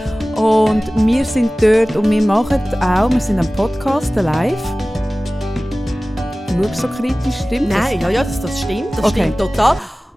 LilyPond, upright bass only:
\new Staff \with { instrumentName = "Upright bass" } { \clef bass \time 4/4 \key g \lydian \tempo 4 = 98 d,2 r2 | g,,2 r8 b,,8. r16 g,,16 r16 | g,,2 r4. b,,16 r16 | fis,,2 r8. fis,,4 r16 | }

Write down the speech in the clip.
Und wir sind dort und wir machen auch, wir sind am Podcast live. Du schaust so kritisch, stimmt das? Mhm. Nein, ja, ja, das, das stimmt. Das Okay. stimmt total.